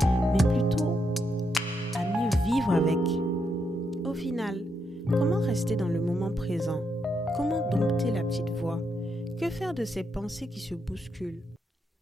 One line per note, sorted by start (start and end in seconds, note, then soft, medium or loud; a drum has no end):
0.00 0.37 B1 medium
0.00 0.35 F3 medium
0.00 0.36 C4 medium
0.00 0.37 D#4 medium
0.00 0.37 G4 medium
0.00 0.38 G#4 medium
0.00 0.38 A#4 medium
0.00 0.21 G5 medium
0.00 0.42 G#5 medium
0.00 kick medium
0.00 closed hi-hat medium
0.22 0.58 D#5 medium
0.39 2.66 A#2 medium
0.39 2.67 F3 medium
0.39 2.68 C#4 medium
0.39 kick medium
0.39 closed hi-hat medium
0.44 2.69 G#4 medium
0.44 2.69 C5 medium
0.78 closed hi-hat soft
1.16 closed hi-hat medium
1.55 finger snap medium
1.55 closed hi-hat medium
1.93 2.13 F5 medium
1.93 closed hi-hat soft
2.15 2.50 G#5 medium
2.32 kick medium
2.32 closed hi-hat medium
2.52 2.88 A#5 medium
2.69 5.03 F3 medium
2.69 5.04 C4 medium
2.69 5.05 D#4 medium
2.69 5.05 G4 medium
2.74 5.06 G#4 medium
2.74 5.06 A#4 medium
5.07 7.68 A#2 medium
5.07 7.70 F3 medium
5.07 7.71 C#4 medium
5.12 7.71 G#4 medium
5.12 6.36 C5 medium
6.60 7.02 C5 soft
7.04 7.26 D#5 medium
7.27 7.49 F5 medium
7.52 7.80 C5 soft
7.69 10.88 A#2 medium
7.69 10.91 F3 medium
7.75 10.94 C#4 medium
7.75 10.97 G#4 soft
7.82 11.00 C5 medium